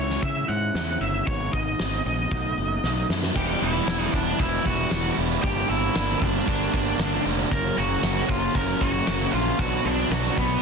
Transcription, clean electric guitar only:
0.00 0.22 C#3 medium
0.00 0.49 G#3 medium
0.00 0.48 C#4 medium
0.00 0.46 E4 medium
0.48 0.74 G#3 medium
0.48 0.75 C#4 medium
0.48 0.75 E4 medium
0.74 1.25 C#3 medium
0.74 1.26 G#3 medium
0.74 1.26 C#4 medium
0.74 1.26 E4 medium
1.26 1.77 G#2 medium
1.26 1.78 D#3 loud
1.26 1.53 G#3 medium
1.26 1.52 B3 medium
1.26 1.51 D#4 loud
1.52 1.78 G#3 medium
1.52 1.79 B3 medium
1.52 1.79 D#4 medium
1.78 2.29 G#2 medium
1.78 2.30 D#3 medium
1.78 2.06 G#3 medium
1.78 2.05 B3 medium
1.78 2.04 D#4 loud
2.05 2.31 G#3 soft
2.05 2.30 B3 medium
2.05 2.30 D#4 medium
2.31 2.82 B2 medium
2.31 2.58 F#3 medium
2.31 2.57 A3 medium
2.31 2.56 D#4 loud
2.57 2.83 F#3 medium
2.57 2.84 A3 medium
2.57 2.84 D#4 medium
2.84 3.34 B2 medium
2.84 3.34 F#3 medium
2.84 3.35 A3 medium
2.84 3.35 D#4 medium

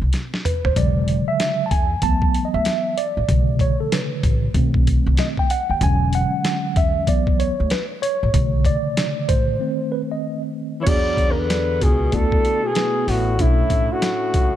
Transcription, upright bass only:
0.01 0.11 C2 medium
0.65 0.74 D#2 medium
0.76 1.17 E1 loud
1.71 1.96 E2 loud
2.02 2.43 D2 medium
2.54 2.63 D2 loud
3.17 3.26 A1 medium
3.29 3.69 B1 loud
4.23 4.48 A1 medium
4.54 4.95 B1 medium
5.06 5.16 C2 loud
5.70 5.79 D#2 medium
5.81 6.22 E1 loud
6.76 7.07 E2 medium
7.07 7.48 D2 loud
7.60 7.69 D2 medium
8.23 8.32 A1 medium
8.34 8.74 B1 loud
9.29 9.54 A1 medium
10.87 11.77 E2 loud
11.82 12.06 C#2 medium
12.13 12.38 D2 medium
13.08 13.39 A1 medium
13.39 13.64 B1 loud
13.70 13.86 A1 medium
14.34 14.56 C#2 medium

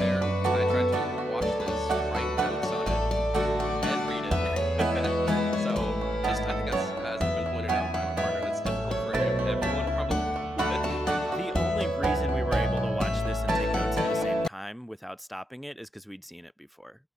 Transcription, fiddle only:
0.00 0.20 B4 medium
0.22 1.14 F#4 medium
1.42 1.58 A4 medium
1.59 1.66 G#4 medium
1.67 2.11 A4 medium
2.15 2.37 F#4 medium
2.38 2.49 F#4 medium
2.64 2.85 A4 medium
2.87 3.10 A4 medium
3.12 3.57 A4 medium
3.60 3.81 D5 medium
3.83 4.17 D5 medium
4.32 4.55 B4 medium
4.57 5.01 G#4 medium
5.05 5.26 F#4 medium
5.28 5.51 E4 medium
5.53 5.68 G#4 medium
5.70 5.76 F#4 soft
5.77 6.94 E4 medium

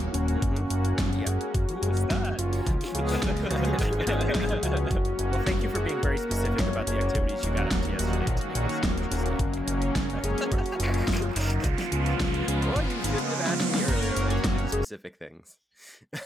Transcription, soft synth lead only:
0.14 1.28 C#4 loud
1.27 1.54 G#4 medium
1.54 2.35 F#4 loud
2.39 2.91 F4 loud
2.95 3.47 G#4 loud
3.51 3.77 F#4 medium
3.79 4.64 G#4 loud
4.63 5.75 F#4 loud
5.75 6.05 G#4 loud
6.03 6.61 A#4 loud
6.60 6.87 C#5 loud
6.88 7.40 C#5 loud
9.12 10.26 C#4 loud
10.24 10.54 G#4 loud
10.52 10.82 F#4 loud
10.80 11.38 F4 loud
11.36 11.66 D#4 loud
11.64 13.32 F4 loud
14.72 14.85 G#4 loud

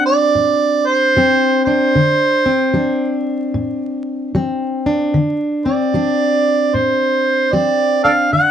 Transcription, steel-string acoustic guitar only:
0.00 0.30 F#3 medium
0.00 1.17 C4 medium
0.00 1.67 D4 medium
0.00 1.95 F#4 medium
0.35 1.09 A2 medium
1.17 1.90 F#3 medium
1.17 1.99 C4 medium
1.67 2.49 D4 medium
1.96 2.69 D3 medium
2.46 4.35 C4 medium
2.74 3.48 F#3 medium
2.74 4.86 D4 medium
3.54 4.28 A2 medium
4.35 5.08 F#3 medium
4.35 5.17 C4 medium
4.86 5.69 D4 medium
5.14 5.87 D3 medium
5.66 7.52 C4 medium
5.94 6.67 F#3 medium
5.94 8.04 D4 medium
6.74 7.47 A2 medium
7.53 8.26 F#3 medium
7.53 8.29 C4 medium
8.05 8.50 D4 medium
8.33 8.50 D3 medium

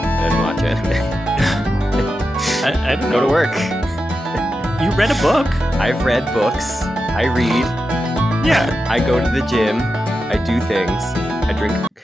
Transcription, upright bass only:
0.03 0.36 E1 medium
0.57 0.74 A1 loud
0.85 1.08 B1 medium
1.12 1.35 A1 medium
1.38 1.62 G#1 medium
1.66 1.99 G1 loud
2.20 2.53 D2 medium
2.74 3.07 D2 medium
3.28 3.61 A1 medium
3.82 4.15 E2 loud
4.37 4.60 C#2 medium
4.64 4.87 B1 medium
4.91 5.24 A1 loud
5.45 5.78 E1 medium
6.00 6.33 D2 medium
6.54 6.77 C#2 medium
6.81 7.04 D2 medium
7.08 7.41 E2 loud
7.63 7.96 B1 medium
8.17 8.33 A1 loud
8.44 8.67 A1 medium
8.71 8.94 B1 medium
8.98 9.21 C#2 medium
9.25 9.58 D2 loud
9.79 10.12 A1 medium
10.34 10.67 E2 loud
10.88 11.21 B1 medium
11.42 11.75 D2 medium

